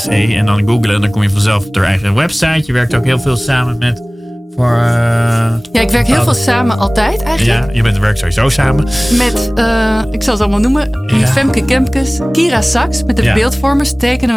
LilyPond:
<<
  \new Staff \with { instrumentName = "FM electric piano" } { \time 4/4 \key f \dorian \tempo 4 = 84 << { aes''16 r2. r8. | r1 | r1 | r2. r16 <d''' f'''>16 <bes'' d'''>16 <aes'' c'''>16~ |
<aes'' c'''>16 r2. r8. | } \\ { <c g d' ees' bes' f''>1 | <f ees' g' aes' f''>2~ <f ees' g' aes' f''>8 <f ees' g' aes' ees''>4. | <g g' bes' d'' f''>8 r8 <g g' bes' d'' e'' f''>4. r4. | <aes ees' g' c'' f''>8 r8 <aes ees' g' c'' ees''>4. r4. |
<c g d' ees' bes' f''>8 r8 <c g ees' bes' d'' ees''>4. r4. | } >> }
  \new Staff \with { instrumentName = "808-style bass" } { \clef bass \time 4/4 \key f \dorian r1 | r1 | g,,8 g,4 g,,2~ g,,8 | aes,,2~ aes,,8 aes,,8. aes,8. |
c,8 c,8 r8 c,2~ c,8 | }
>>